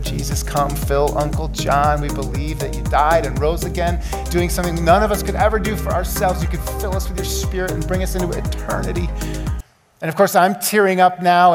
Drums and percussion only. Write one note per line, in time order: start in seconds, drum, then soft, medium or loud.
0.06 closed hi-hat medium
0.06 cowbell loud
0.06 cabasa loud
0.19 closed hi-hat medium
0.19 cabasa soft
0.31 kick loud
0.31 closed hi-hat soft
0.31 cabasa medium
0.44 cabasa soft
0.57 closed hi-hat medium
0.57 cabasa loud
0.69 closed hi-hat medium
0.69 cabasa soft
0.82 kick loud
0.82 closed hi-hat soft
0.82 cabasa medium
0.95 cowbell medium
1.07 closed hi-hat medium
1.07 cabasa loud
1.20 closed hi-hat medium
1.20 cowbell medium
1.20 cabasa soft
1.33 kick loud
1.33 closed hi-hat soft
1.33 cabasa medium
1.58 closed hi-hat medium
1.58 high tom medium
1.58 cabasa medium
1.71 closed hi-hat soft
1.71 cabasa soft
1.84 kick loud
1.84 closed hi-hat soft
1.84 cabasa medium
1.97 cabasa soft
2.09 closed hi-hat medium
2.09 cowbell medium
2.09 cabasa medium
2.22 closed hi-hat soft
2.22 cabasa soft
2.35 kick loud
2.35 closed hi-hat soft
2.35 cabasa medium
2.48 high tom medium
2.48 cabasa soft
2.60 closed hi-hat medium
2.60 high tom medium
2.60 cowbell medium
2.60 cabasa loud
2.73 closed hi-hat soft
2.73 cabasa soft
2.86 kick loud
2.86 closed hi-hat soft
2.86 cabasa medium
2.98 cowbell medium
2.98 cabasa soft
3.11 closed hi-hat medium
3.11 high tom medium
3.11 cabasa loud
3.24 closed hi-hat soft
3.24 cabasa soft
3.36 kick loud
3.36 closed hi-hat soft
3.36 cabasa medium
3.62 closed hi-hat medium
3.62 high tom medium
3.62 cabasa medium
3.75 closed hi-hat soft
3.75 cabasa soft
3.87 kick loud
3.87 closed hi-hat soft
3.87 cabasa medium
4.12 closed hi-hat medium
4.12 cowbell medium
4.12 cabasa medium
4.26 closed hi-hat soft
4.26 cabasa soft
4.38 kick loud
4.38 closed hi-hat soft
4.38 cabasa medium
4.52 cabasa soft
4.64 closed hi-hat medium
4.64 cabasa medium
4.77 closed hi-hat soft
4.77 cabasa soft
4.89 kick loud
4.89 closed hi-hat soft
4.89 cabasa soft
5.02 cowbell medium
5.14 closed hi-hat medium
5.14 cabasa medium
5.27 closed hi-hat soft
5.27 cowbell medium
5.27 cabasa soft
5.40 kick loud
5.40 closed hi-hat soft
5.40 cabasa soft
5.65 closed hi-hat medium
5.65 high tom medium
5.65 cabasa medium
5.78 closed hi-hat soft
5.78 cabasa soft
5.90 kick loud
5.90 closed hi-hat soft
5.90 cabasa medium
6.16 closed hi-hat medium
6.16 cowbell medium
6.16 cabasa medium
6.28 closed hi-hat soft
6.28 cabasa soft
6.41 kick loud
6.41 closed hi-hat soft
6.41 cabasa medium
6.54 high tom medium
6.54 cabasa soft
6.67 closed hi-hat medium
6.67 high tom medium
6.67 cowbell medium
6.67 cabasa medium
6.80 closed hi-hat soft
6.80 cabasa soft
6.92 kick loud
6.92 closed hi-hat soft
6.92 cabasa medium
7.05 cowbell medium
7.18 closed hi-hat medium
7.18 high tom medium
7.18 cabasa medium
7.31 closed hi-hat soft
7.31 cabasa soft
7.43 kick loud
7.43 closed hi-hat soft
7.43 cabasa soft
7.68 closed hi-hat medium
7.68 high tom medium
7.68 cabasa loud
7.81 closed hi-hat soft
7.81 cabasa soft
7.94 kick loud
7.94 closed hi-hat soft
7.94 cabasa medium
8.19 closed hi-hat medium
8.19 cowbell medium
8.19 cabasa medium
8.32 closed hi-hat soft
8.32 cabasa soft
8.45 kick loud
8.45 closed hi-hat soft
8.45 cabasa medium
8.58 cabasa soft
8.70 closed hi-hat medium
8.70 cabasa medium
8.83 closed hi-hat soft
8.83 cabasa soft
8.96 kick loud
8.96 closed hi-hat soft
8.96 cabasa soft
9.09 cowbell medium
9.21 closed hi-hat medium
9.21 cabasa medium
9.34 closed hi-hat soft
9.34 cowbell medium
9.34 cabasa soft
9.47 kick loud
9.47 closed hi-hat soft
9.47 cabasa soft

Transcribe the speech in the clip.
Jesus, come, fill Uncle John. We believe that you died and rose again, doing something none of us could ever do for ourselves. You could fill us with your spirit and bring us into eternity. And of course, I'm tearing up now.